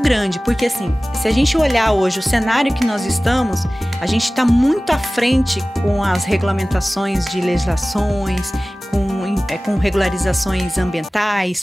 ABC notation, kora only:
X:1
M:4/4
L:1/16
Q:"Swing 16ths" 1/4=108
K:F
V:1 name="Kora"
G C G B C B, C D C B, C G, G C G B | C B, C D C B, C G, G C G B C B, C D | C B, C G, G C G B C B, C D C B, C G, | G C G B C B, C D C c C G, G C G B |
C B, C D C c C G, G C G B C B, C D |]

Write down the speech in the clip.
grande, porque assim, se a gente olhar hoje o cenário que nós estamos, a gente está muito à frente com as regulamentações de legislações, com, é, com regularizações ambientais,